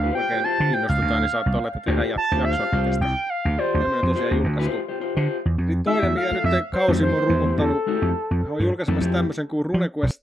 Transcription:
Already playing: analog synth lead F5
0.04 clean electric guitar F4 G4 C5
0.15 analog synth lead G5
0.32 clean electric guitar F4 G4 C5
0.44 clean electric guitar F4 G4 C5, analog synth lead A5
0.60 slap bass D3, clean electric guitar F4 G4 C5
0.73 analog synth lead G5
0.89 slap bass C#2, analog synth lead F5
1.02 slap bass D2
1.46 slap bass C2
1.75 muted slap bass stroke
1.87 slap bass D2, clean electric guitar F4 G4 C5
2.16 analog synth lead A5, muted slap bass stroke
2.32 slap bass D2, clean electric guitar F4 G4 C5
2.45 analog synth lead F5
2.59 clean electric guitar F4 G4 C5
2.72 slap bass C2, clean electric guitar F4 G4 C5
3.01 slap bass C2, analog synth lead G5
3.29 analog synth lead F5
3.45 slap bass D2
3.58 clean electric guitar F4 G4 D5, analog synth lead C5
3.74 slap bass D2, analog synth lead C5
3.87 muted slap bass stroke
4.03 slap bass F2
4.15 clean electric guitar F4 G4 C5
4.31 slap bass D2
4.44 slap bass D2
4.59 clean electric guitar F4 G4 C5
4.88 clean electric guitar F4 G4 C5
5.00 clean electric guitar F4 G4 C5
5.17 slap bass D3, clean electric guitar F4 G4 C5
5.46 slap bass E2
5.58 slap bass F2
5.86 clean electric guitar A3 E4 G4, analog synth lead E5
6.03 slap bass E2
6.15 clean electric guitar A3 E4 A4, analog synth lead F5
6.31 clean electric guitar A3 E4 A4, muted slap bass stroke
6.44 slap bass F2, analog synth lead E5
6.73 analog synth lead C5, muted slap bass stroke
6.88 slap bass F2, clean electric guitar A3 E4 G4
7.02 analog synth lead C5
7.17 clean electric guitar A3 E4 A4
7.29 slap bass E2, clean electric guitar A3 E4 G4
7.46 clean electric guitar A3 E4 G4
7.58 slap bass E2, analog synth lead A4
7.86 clean electric guitar A3 E4 G4
8.02 slap bass F2
8.31 slap bass F2
8.44 muted slap bass stroke
8.60 slap bass G2
8.88 slap bass F2, clean electric guitar A3 E4 A4
9.01 slap bass F2, clean electric guitar A3 E4 G4
9.74 slap bass F3
10.03 slap bass B1

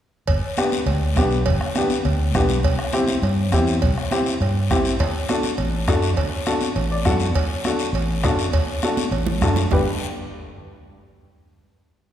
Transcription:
0.27 fingered electric bass G1, bombo low, cowbell, long guiro
0.57 upright piano B3 D4 G4, bombo rim, high conga, short guiro
0.72 high conga, short guiro
0.86 fingered electric bass D2, cowbell, long guiro
1.16 fingered electric bass B1, upright piano B3 D4 G4, bombo low, bombo rim, high conga, low timbale, short guiro
1.31 short guiro
1.46 fingered electric bass G1, bombo low, cowbell, long guiro
1.61 bombo rim
1.75 upright piano B3 D4 G4, bombo rim, high conga, short guiro
1.90 high conga, short guiro
2.05 fingered electric bass D2, cowbell, long guiro
2.34 fingered electric bass B1, upright piano B3 D4 G4, bombo low, bombo rim, high conga, low conga, short guiro
2.49 low conga, short guiro
2.63 fingered electric bass C2, bombo low, cowbell, long guiro
2.79 bombo rim
2.93 upright piano C4 E4 G4, bombo rim, high conga, short guiro
3.08 high conga, short guiro
3.22 fingered electric bass G2, cowbell, long guiro
3.52 fingered electric bass E2, upright piano C4 E4 G4, bombo low, bombo rim, high conga, low timbale, short guiro
3.67 short guiro
3.82 fingered electric bass C2, bombo low, cowbell, long guiro
3.98 bombo rim
4.11 upright piano C4 E4 G4, bombo rim, high conga, short guiro
4.26 short guiro
4.41 fingered electric bass G2, cowbell, long guiro
4.70 fingered electric bass A1, upright piano C4 E4 G4, bombo low, bombo rim, high conga, low conga, short guiro
4.85 short guiro
4.99 fingered electric bass D2, bombo low, cowbell, long guiro
5.29 upright piano D4 F#4 A4, bombo rim, high conga, short guiro
5.43 high conga, short guiro
5.58 fingered electric bass A1, cowbell, long guiro
5.88 fingered electric bass F#2, upright piano D4 F#4 A4, bombo low, bombo rim, high conga, low timbale, short guiro
6.02 short guiro
6.17 fingered electric bass D2, bombo low, cowbell, long guiro
6.46 upright piano D4 F#4 A4, bombo rim, high conga, short guiro
6.61 high conga, short guiro
6.76 fingered electric bass A1, cowbell, long guiro
6.92 upright piano D5
7.05 fingered electric bass F#2, upright piano D4 F#4 A4 F#5, bombo low, bombo rim, high conga, low conga, short guiro
7.20 short guiro
7.35 fingered electric bass D2, bombo low, cowbell, long guiro
7.64 upright piano D4 F#4 A4, bombo rim, high conga, short guiro
7.79 short guiro
7.93 fingered electric bass A1, cowbell, long guiro
8.24 fingered electric bass F#2, upright piano D4 F#4 A4, bombo low, bombo rim, high conga, low timbale, short guiro
8.39 short guiro
8.53 fingered electric bass D2, bombo low, cowbell, long guiro
8.82 upright piano D4 F#4 A4, bombo rim, high conga, short guiro
8.97 high conga, short guiro
9.11 fingered electric bass A1, cowbell, long guiro
9.26 low conga
9.41 fingered electric bass F#2, upright piano D4 F#4 A4, bombo low, bombo rim, low conga, short guiro
9.56 low conga, short guiro
9.71 fingered electric bass G1, upright piano D4 G4 B4, bombo low, low conga, low timbale, long guiro

